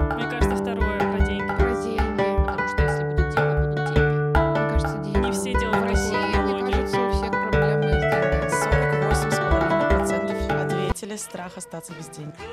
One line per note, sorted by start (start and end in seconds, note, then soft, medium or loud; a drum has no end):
0.00 0.46 D3 medium
0.00 1.50 D4 medium
0.00 1.19 E4 medium
0.00 0.21 F#4 medium
0.00 1.14 A4 medium
0.00 calabash thump medium
0.00 calabash click soft
0.11 calabash click medium
0.21 1.06 F#4 medium
0.41 0.99 G2 medium
0.41 calabash thump medium
0.51 calabash click medium
0.80 1.39 B4 medium
0.80 calabash thump medium
1.00 1.58 G2 medium
1.00 calabash click medium
1.19 2.17 F#5 medium
1.19 calabash thump medium
1.39 2.58 B4 medium
1.49 calabash click medium
1.59 2.83 G2 medium
1.59 3.01 G4 medium
1.59 calabash thump medium
1.98 3.30 A4 medium
1.98 calabash thump medium
1.98 calabash click medium
2.18 2.83 G3 medium
2.18 3.29 D5 medium
2.18 calabash click soft
2.38 calabash thump medium
2.48 calabash click medium
2.58 3.81 B4 medium
2.78 3.36 D3 medium
2.78 calabash thump medium
2.88 calabash click medium
3.18 3.76 F#4 medium
3.18 calabash thump medium
3.37 3.95 D3 medium
3.37 calabash click medium
3.57 calabash thump medium
3.77 5.21 F#4 medium
3.86 calabash click soft
3.96 5.20 D3 medium
3.96 4.55 D4 medium
3.96 calabash thump medium
4.35 5.93 E4 medium
4.35 calabash thump medium
4.35 calabash click medium
4.55 6.23 D4 medium
4.55 5.87 A4 medium
4.55 calabash click soft
4.75 calabash thump medium
4.85 calabash click soft
5.15 5.73 G2 medium
5.15 calabash thump medium
5.24 calabash click soft
5.54 6.14 B4 medium
5.54 calabash thump medium
5.73 6.32 G2 medium
5.73 calabash click medium
5.93 6.91 F#5 medium
5.93 calabash thump medium
6.14 7.32 B4 medium
6.23 calabash click soft
6.33 7.57 G2 medium
6.33 7.75 G4 medium
6.33 calabash thump medium
6.73 8.05 A4 medium
6.73 calabash thump medium
6.73 calabash click medium
6.93 7.57 G3 medium
6.93 8.04 D5 medium
6.93 calabash click soft
7.13 calabash thump medium
7.23 calabash click soft
7.33 8.52 B4 medium
7.52 8.11 D3 medium
7.52 calabash thump medium
7.52 calabash click soft
7.62 calabash click soft
7.82 8.75 G5 medium
7.92 8.89 F#5 medium
7.92 calabash thump medium
8.02 9.06 E5 medium
8.12 8.71 D3 medium
8.12 8.32 D5 medium
8.12 calabash click medium
8.22 8.42 C#5 medium
8.32 8.78 D5 medium
8.32 calabash thump medium
8.41 8.72 C#5 medium
8.41 calabash click soft
8.52 8.82 B4 medium
8.62 8.92 A4 medium
8.62 calabash click soft
8.71 9.95 D3 medium
8.71 9.38 C#5 medium
8.71 calabash thump medium
8.82 10.05 B4 medium
8.92 9.21 A4 medium
9.01 9.31 G4 medium
9.01 calabash click soft
9.11 9.38 F#4 medium
9.11 calabash thump medium
9.11 calabash click medium
9.21 10.29 A4 medium
9.21 calabash click soft
9.32 9.80 D4 medium
9.32 9.67 G4 medium
9.41 9.60 F#4 medium
9.51 9.70 E4 medium
9.51 calabash thump medium
9.51 calabash click soft
9.61 9.96 F#4 medium
9.61 calabash click soft
9.70 10.92 E4 medium
9.70 calabash click soft
9.80 10.92 D4 medium
9.80 calabash click soft
9.90 10.92 G2 medium
9.90 calabash thump medium
9.90 calabash click soft
10.00 calabash click medium
10.10 10.92 E5 medium
10.30 10.92 A4 medium
10.40 calabash thump soft
10.49 10.92 D3 medium
10.49 calabash click medium
10.70 10.92 G4 medium